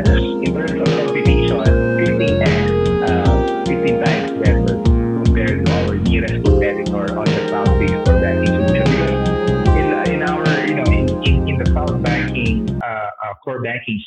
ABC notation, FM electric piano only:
X:1
M:4/4
L:1/8
Q:"Swing 16ths" 1/4=75
K:Fm
V:1 name="FM electric piano"
[A,CDFB]3 [A,CDFB]4- [A,CDFB] | [A,CDFB]3 [A,CDFB]4- [A,CDFB] | [A,EFGc]3 [A,EFcg]4- [A,EFcg] | [A,EFGc]3 [A,EFGc]4- [A,EFGc] |]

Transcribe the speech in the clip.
in terms of competition, 15x, uh, 15 times better compared to our nearest competitor on the cloud-based core banking solution. Because in in our you know in in, in the cloud banking uh, uh, core banking